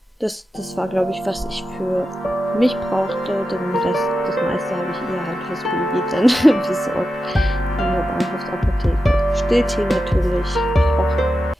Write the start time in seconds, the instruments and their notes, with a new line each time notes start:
0.54 pipe organ D3 G3 A#3 F4 A#4, synth texture A#3 G4 F5, harp G5
0.98 harp F5
2.25 harp D5
3.09 harp C5
3.74 harp A#4
3.94 pipe organ A3 C4 F#4 A4, synth texture C4 F#4 D5, harp D5
4.37 harp C5
5.65 harp A4
6.50 harp D5
7.35 808-style bass G1, pipe organ D3 G3 A#3 F4 G4, harp G5, kick
7.79 harp F5
8.20 snare
8.63 808-style bass G1, kick
8.84 808-style bass G1, kick
9.05 808-style bass G1, harp D5, kick
9.90 harp C5, snare
10.12 808-style bass G1, kick
10.55 harp A#4
10.75 808-style bass D2, pipe organ F#3 A3 C4 F#4, harp D5, kick
11.18 harp C5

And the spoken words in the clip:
das, das war, glaube ich, was ich für, für mich brauchte. Den Rest, das meiste habe ich eher halt fürs Baby dann besorgt von der Bahnhofsapotheke. Stilltee natürlich, habe ich auch